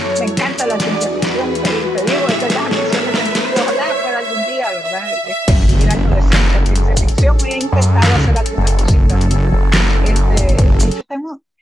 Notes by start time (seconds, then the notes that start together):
Already playing: F#2 F#3 E4 A4 C#5, riser
0.16 shaker
0.27 closed hi-hat
0.37 E2 E3 F#4 G#4, snare, closed hi-hat
0.59 D5, closed hi-hat, shaker
0.70 closed hi-hat
0.80 snare, closed hi-hat
1.01 shaker
1.22 B4, snare, closed hi-hat
1.55 closed hi-hat
1.65 snare, closed hi-hat
1.98 closed hi-hat
2.07 A2 B3 A4 E5, snare, closed hi-hat
2.29 snare, closed hi-hat
2.40 closed hi-hat
2.50 snare, closed hi-hat
2.71 C#5, snare
2.93 E5, snare, closed hi-hat
3.14 snare
3.25 closed hi-hat
3.35 snare, closed hi-hat
3.56 C#5, snare, shaker
3.68 closed hi-hat
3.78 E5
4.20 E5
4.63 E5
4.84 E5
5.05 E5
5.27 E5
5.48 F#1 F#3 C#4 G#4 A4, kick, closed hi-hat, crash, impact
5.69 closed hi-hat
5.81 closed hi-hat
5.91 closed hi-hat
6.12 F#1
6.33 F#1, snare, clap, closed hi-hat
6.66 F#1, closed hi-hat
6.76 closed hi-hat
6.97 kick, open hi-hat, shaker
7.08 closed hi-hat
7.18 kick, closed hi-hat
7.39 closed hi-hat, shaker
7.51 closed hi-hat
7.61 closed hi-hat
7.72 F#2
7.82 shaker
8.03 snare, clap, closed hi-hat
8.15 C#2
8.24 kick
8.36 closed hi-hat
8.46 closed hi-hat
8.57 F#1
8.67 open hi-hat
8.79 closed hi-hat
8.88 F#1, kick, closed hi-hat
9.10 closed hi-hat
9.21 closed hi-hat
9.31 closed hi-hat
9.52 F#1
9.73 F#1, snare, clap, closed hi-hat
10.06 F#1, closed hi-hat
10.16 closed hi-hat
10.37 kick, open hi-hat, shaker
10.49 F#1, closed hi-hat
10.58 kick, closed hi-hat
10.80 closed hi-hat, shaker
10.91 closed hi-hat